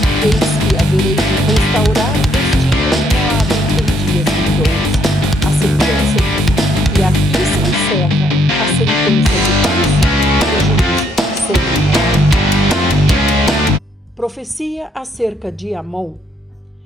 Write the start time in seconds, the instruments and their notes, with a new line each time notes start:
0.03 picked electric bass G1, distorted electric guitar G2 D3 G3, kick, open hi-hat
0.22 picked electric bass G1, distorted electric guitar G2 D3, open hi-hat
0.32 kick, snare
0.41 picked electric bass G1, distorted electric guitar G2 D3, snare, open hi-hat
0.60 picked electric bass G1, distorted electric guitar G2 D3, open hi-hat
0.70 kick
0.79 picked electric bass G1, distorted electric guitar G2 D3, kick, open hi-hat
0.99 distorted electric guitar G2 D3, open hi-hat
1.18 picked electric bass G1, distorted electric guitar G2 D3 G3, snare, open hi-hat
1.37 picked electric bass G1, distorted electric guitar G2 D3, open hi-hat
1.48 snare
1.56 picked electric bass G1, distorted electric guitar G2 D3 G3, kick, open hi-hat
1.76 picked electric bass G1, distorted electric guitar G2 D3, open hi-hat
1.86 kick
1.95 picked electric bass G1, distorted electric guitar G2 D3, snare, open hi-hat
2.15 picked electric bass G1, distorted electric guitar G2 D3, open hi-hat
2.24 kick
2.34 picked electric bass F1, distorted electric guitar F2 C3 F3, kick, open hi-hat
2.52 picked electric bass F1, distorted electric guitar F2 C3, kick, open hi-hat
2.72 picked electric bass D2, distorted electric guitar D3 A3 D4, kick
2.91 distorted electric guitar D3 A3, snare
3.10 picked electric bass G1, distorted electric guitar G2 D3 G3, kick, open hi-hat, crash
3.30 picked electric bass G1, distorted electric guitar G2 D3, open hi-hat
3.40 kick, snare
3.50 picked electric bass G1, distorted electric guitar G2 D3, snare, open hi-hat
3.69 picked electric bass G1, distorted electric guitar G2 D3, open hi-hat
3.79 kick
3.88 picked electric bass G1, distorted electric guitar G2 D3, kick, open hi-hat
4.08 distorted electric guitar G2 D3, open hi-hat
4.27 picked electric bass G1, distorted electric guitar G2 D3 G3, snare, open hi-hat
4.46 picked electric bass G1, distorted electric guitar G2 D3, open hi-hat
4.65 picked electric bass G1, distorted electric guitar G2 D3 G3, kick, open hi-hat
4.84 picked electric bass G1, distorted electric guitar G2 D3, open hi-hat
4.94 kick
5.03 picked electric bass G1, distorted electric guitar G2 D3, snare, open hi-hat
5.22 picked electric bass G1, distorted electric guitar G2 D3, open hi-hat
5.33 kick
5.42 picked electric bass G1, distorted electric guitar G2 D3, kick, open hi-hat
5.61 picked electric bass D2, distorted electric guitar G2 D3, open hi-hat
5.79 picked electric bass C#2, distorted electric guitar C#3 G#3 C#4, snare, open hi-hat
5.99 distorted electric guitar C#3 G#3, open hi-hat
6.18 picked electric bass G1, distorted electric guitar G2 D3 G3, kick, open hi-hat
6.38 picked electric bass G1, distorted electric guitar G2 D3, open hi-hat
6.48 kick
6.57 picked electric bass G1, distorted electric guitar G2 D3, snare, open hi-hat
6.75 picked electric bass G1, distorted electric guitar G2 D3, open hi-hat
6.86 kick
6.95 picked electric bass G1, distorted electric guitar G2 D3, kick, open hi-hat
7.14 distorted electric guitar G2 D3, open hi-hat
7.34 picked electric bass G1, distorted electric guitar G2 D3 G3, snare, open hi-hat
7.53 picked electric bass G1, distorted electric guitar G2 D3, open hi-hat
7.64 snare
7.72 distorted electric guitar G2 D3 G3
7.92 distorted electric guitar G2 D3
8.11 distorted electric guitar G2 D3
8.30 distorted electric guitar G2 D3
8.49 distorted electric guitar F2 C3 F3
8.68 distorted electric guitar F2 C3
8.87 distorted electric guitar D3 A3 D4
9.07 distorted electric guitar D3 A3
9.26 picked electric bass G1, distorted electric guitar G2 D3 G3, kick, crash
9.45 ride
9.64 picked electric bass F2, distorted electric guitar F3 C4 F4, snare, ride
9.83 picked electric bass G1, distorted electric guitar G2 D3, ride
10.02 picked electric bass C#2, distorted electric guitar C#3 G#3 C#4, kick, ride
10.22 ride
10.40 picked electric bass D2, distorted electric guitar D3 A3 D4, snare, ride
10.59 picked electric bass G1, distorted electric guitar G2 D3, ride
10.78 picked electric bass F2, distorted electric guitar F3 C4 F4, kick, ride
10.98 ride
11.18 snare, ride
11.37 ride
11.54 picked electric bass C2, distorted electric guitar C3 G3 C4, kick, ride
11.74 picked electric bass G1, distorted electric guitar G2 D3, ride
11.92 picked electric bass A#1, distorted electric guitar A#2 F3 A#3, snare, ride
12.12 picked electric bass G1, distorted electric guitar G2 D3, ride
12.31 picked electric bass G1, distorted electric guitar G2 D3 G3, kick, ride
12.52 ride
12.69 picked electric bass F2, distorted electric guitar F3 C4 F4, snare, ride
12.89 picked electric bass G1, distorted electric guitar G2 D3, ride
13.08 picked electric bass C#2, distorted electric guitar C#3 G#3 C#4, kick, ride
13.28 ride
13.47 picked electric bass D2, distorted electric guitar D3 A3 D4, snare, ride
13.66 picked electric bass G1, distorted electric guitar G2 D3, ride